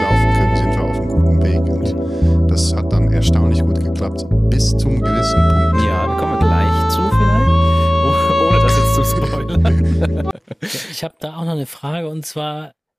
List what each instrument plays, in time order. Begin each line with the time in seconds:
Already playing: harmonica A4
0.10 fingered electric bass A1, tonewheel organ G3 B3 C#4 E4
1.17 fingered electric bass E2
2.22 fingered electric bass E2
2.92 fingered electric bass A1
3.27 fingered electric bass E2
4.31 fingered electric bass A1, tonewheel organ E3 G3 A3 C#4
5.04 harmonica E5
5.37 fingered electric bass E2
5.73 harmonica C5
6.07 harmonica G4
6.41 fingered electric bass E2, harmonica A4
7.11 fingered electric bass A1, harmonica C5
7.46 fingered electric bass E2, harmonica C#5
8.49 fingered electric bass A1, tonewheel organ E3 G3 A3 C#4
9.56 fingered electric bass E2
10.28 harmonica G4